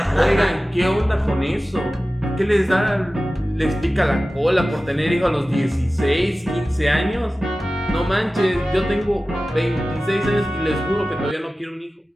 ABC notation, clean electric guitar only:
X:1
M:4/4
L:1/8
Q:"Swing" 1/4=127
K:F#
V:1 name="Clean electric guitar"
z [F,A,CF] z [F,A,CF] z [F,A,CF] z [F,A,CF] | z [D,B,CF] z [D,B,CF] z [D,B,CF] z [D,B,CF] | z [E,G,CE] z [E,G,CE] z [E,G,CE] z [E,G,CE] | z [F,A,DF] z [F,A,DF] z [F,A,DF] z [F,A,DF] |
z [F,A,CF] z [F,A,CF] z [F,A,CF] z [F,A,CF] | z [D,B,CF] z [D,B,CF] z [D,B,CF] z [D,B,CF] |]